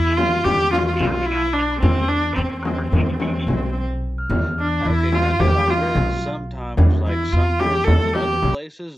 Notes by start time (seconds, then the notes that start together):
Already playing: E2 E4
0.17 F4, frame drum
0.44 E2 G4, frame drum
0.72 F4, frame drum
0.80 F4
0.87 F4
0.95 F4
1.00 B1 F4, frame drum
1.09 F4
1.26 E4
1.53 D4
1.81 E2 C4, frame drum
2.08 D4
2.36 E2 C4
2.43 C4
2.51 C4
2.58 C4
2.65 C4, frame drum
2.73 C4
2.82 C4
2.88 E2 C4
2.93 C4, frame drum
3.03 C4
3.12 C4
3.19 C4, frame drum
3.26 C4
3.33 C4
3.41 C4
3.47 B1 C4, frame drum
3.55 C4
3.64 C4
3.71 C4
3.79 C4
4.29 E2, frame drum, darbuka dum
4.60 D4
4.85 E2 E4
5.12 F4, darbuka tek, frame drum
5.40 E2 G4, frame drum, darbuka dum
5.67 F4, darbuka tek, frame drum
5.95 B1, darbuka tek, frame drum
6.64 darbuka ka
6.77 E2, frame drum, darbuka dum
7.07 E4
7.32 E2 F4
7.60 G4, darbuka tek, frame drum
7.84 E2 A4, frame drum, darbuka dum
8.08 A4
8.13 G4, darbuka tek, frame drum
8.43 B1, darbuka tek, frame drum